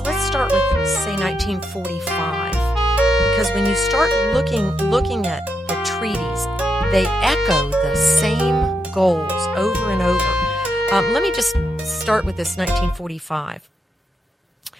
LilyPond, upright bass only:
\new Staff \with { instrumentName = "Upright bass" } { \clef bass \time 4/4 \key f \minor \tempo 4 = 133 g,,4. ees,4. f,4~ | f,4. bes,,4. g,,4~ | g,,4. ees,4. f,4~ | f,4. bes,,4. g,,4~ |
g,,4. ees,4. f,4~ | f,4. bes,,4. g,,4~ | g,,4. ees,4. f,4 | f,,8 r2. r8 | }